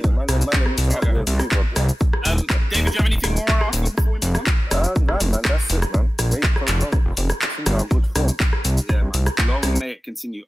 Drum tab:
HH |--o---o---o---o-|--o---o---o---o-|--o---o---o---o-|--o---o---o---o-|
SH |x-xxx-xxx-xxx-xx|x-xxx-xxx-xxx-xx|x-xxx-xxx-xxx-xx|x-xxx-xxx-xxx-xx|
CP |----x-------x---|----x-------x---|----x-------x---|----x-x-----x---|
SD |--r--r--r--r--r-|-r--r--r--r--r--|r--r--r--r--r--r|--r--r--r--r--r-|
BD |o---o---o---o---|o---o---o---o---|o---o---o---o---|o---o---o-------|

HH |--o---o---o---o-|
SH |x-xxx-xxx-xxx-xx|
CP |----x-------x---|
SD |--r--r--r--r--r-|
BD |o---o---o---o---|